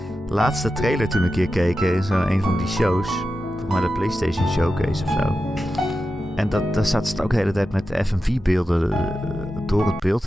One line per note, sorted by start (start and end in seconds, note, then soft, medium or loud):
0.00 0.39 F#1 medium
0.00 0.39 F#2 medium
0.00 0.45 F#3 soft
0.00 0.08 A3 medium
0.00 0.44 C#4 medium
0.00 0.28 F#4 medium
0.00 0.44 E5 medium
0.00 0.44 A5 loud
0.00 0.45 B5 medium
0.00 0.45 C#6 medium
0.08 0.43 A3 soft
0.40 2.44 D2 medium
0.40 0.77 F#5 loud
0.76 1.35 F#3 medium
0.76 1.13 A5 loud
1.12 1.68 A3 medium
1.12 1.80 F#6 loud
1.48 2.01 B3 medium
1.77 2.34 E4 medium
1.77 2.13 E6 loud
2.11 2.47 A3 medium
2.11 2.46 D6 loud
2.44 4.38 A1 medium
2.44 4.38 A2 medium
2.44 2.78 C#6 loud
2.77 3.31 A3 medium
2.77 3.11 B5 loud
3.08 3.63 B3 medium
3.08 3.75 C#6 loud
3.43 3.96 E4 medium
3.71 4.28 B3 medium
3.71 4.40 B5 loud
4.07 4.42 A3 medium
4.37 6.53 F#1 medium
4.37 6.53 F#2 medium
4.37 5.07 A5 loud
4.75 5.30 D#3 medium
5.08 5.67 A3 medium
5.08 5.81 G#5 loud
5.44 6.04 C#4 medium
5.78 6.42 F#4 medium
5.78 6.57 F#5 loud
6.18 6.58 A3 medium
6.51 8.86 G#2 medium
6.51 8.86 D#3 soft
6.51 8.87 G#3 soft
6.51 8.87 B3 medium
6.51 8.87 F#4 medium
6.51 8.51 D#5 loud
6.56 8.88 G#1 medium
8.92 10.00 C#2 medium
8.92 9.78 D#5 medium
8.92 9.78 E5 medium
8.92 9.79 G#5 medium
9.23 9.71 E3 soft
9.53 9.99 G#3 soft
9.79 10.00 B3 medium
9.79 10.00 E5 medium
9.79 10.00 G#5 medium
9.79 10.00 C#6 loud